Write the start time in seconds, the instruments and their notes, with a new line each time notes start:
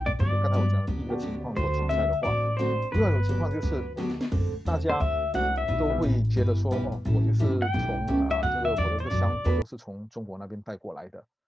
0.06 pedal steel guitar D5, kick, open hi-hat
0.19 upright bass G2, steel-string acoustic guitar D3 F#3 B3 D4 G4, pedal steel guitar D5, kick, open hi-hat
0.53 steel-string acoustic guitar D3 F#3 B3 D4 G4, closed hi-hat
0.87 upright bass D2, steel-string acoustic guitar D3 F#3 B3 D4 G4, kick, open hi-hat
1.09 upright piano B3 D4 F#4 G4
1.22 steel-string acoustic guitar D3 F#3 B3 D4 G4, closed hi-hat
1.56 upright bass D2, steel-string acoustic guitar D3 A3 C4 F#4 A4, pedal steel guitar C5, kick, open hi-hat
1.77 upright piano C4 D4 F#4 A4
1.89 steel-string acoustic guitar D3 A3 C4 F#4 A4, pedal steel guitar E5, closed hi-hat
2.13 open hi-hat
2.23 upright bass A1, steel-string acoustic guitar D3 A3 C4 F#4 A4, pedal steel guitar D5, kick, open hi-hat
2.57 steel-string acoustic guitar D3 A3 C4 F#4 A4, upright piano C4 D4 F#4 C5, pedal steel guitar C5, closed hi-hat
2.82 open hi-hat
2.92 upright bass G1, steel-string acoustic guitar D3 F#3 B3 D4 G4, pedal steel guitar B4, kick, open hi-hat
3.28 steel-string acoustic guitar D3 F#3 B3 D4 G4, closed hi-hat
3.51 open hi-hat
3.62 upright bass D2, steel-string acoustic guitar D3 F#3 B3 D4 G4, kick, open hi-hat
3.96 steel-string acoustic guitar D3 F#3 B3 D4 G4, upright piano B3 F#4 G4 A4, snare
4.10 snare
4.21 snare
4.31 upright bass F#2, steel-string acoustic guitar D3 A3 C4 F#4 A4, kick, crash
4.54 muted upright bass stroke
4.65 upright bass E2, steel-string acoustic guitar D3 A3 C4 F#4 A4, closed hi-hat
4.90 pedal steel guitar C5
5.00 upright bass D2, steel-string acoustic guitar D3 A3 C4 F#4 A4, pedal steel guitar E5, kick, open hi-hat
5.33 upright bass C2, steel-string acoustic guitar D3 A3 C4 F#4 A4, upright piano A3 C4 D4 F#4 A4, pedal steel guitar F#5, closed hi-hat
5.56 pedal steel guitar E5, open hi-hat
5.68 upright bass B1, steel-string acoustic guitar E3 B3 E4 G4 B4, kick, open hi-hat
5.89 upright piano G3 B3 E4 G4 B4
6.02 upright bass A1, steel-string acoustic guitar E3 B3 E4 G4 B4, closed hi-hat
6.25 open hi-hat
6.37 upright bass G1, steel-string acoustic guitar E3 B3 E4 G4 B4, kick, open hi-hat
6.71 upright bass B1, steel-string acoustic guitar E3 B3 E4 G4 B4, upright piano G3 B3 E4 G4 B4, closed hi-hat
6.92 muted upright bass stroke, open hi-hat
7.05 upright bass A1, steel-string acoustic guitar E3 G3 C#4 E4 A4, kick, open hi-hat
7.39 upright bass G1, steel-string acoustic guitar E3 G3 C#4 E4 A4, closed hi-hat
7.62 pedal steel guitar G5
7.73 upright bass B1, steel-string acoustic guitar E3 G3 C#4 E4 A4, kick, open hi-hat
8.07 upright bass C#2, steel-string acoustic guitar E3 G3 C#4 E4 A4, upright piano A3 C#4 E4 G4 A4, closed hi-hat
8.30 pedal steel guitar E5, open hi-hat
8.43 upright bass D2, steel-string acoustic guitar D3 F#3 B3 F#4 A4, pedal steel guitar F#5, kick, open hi-hat
8.65 pedal steel guitar E5
8.76 upright bass E2, steel-string acoustic guitar D3 F#3 B3 F#4 A4, pedal steel guitar D5, closed hi-hat
8.99 pedal steel guitar D5, open hi-hat
9.10 upright bass F#2, steel-string acoustic guitar D3 F#3 B3 F#4 A4, kick, open hi-hat
9.33 muted upright bass stroke
9.44 upright bass E2, steel-string acoustic guitar D3 F#3 B3 F#4 A4, electric slide guitar B4, closed hi-hat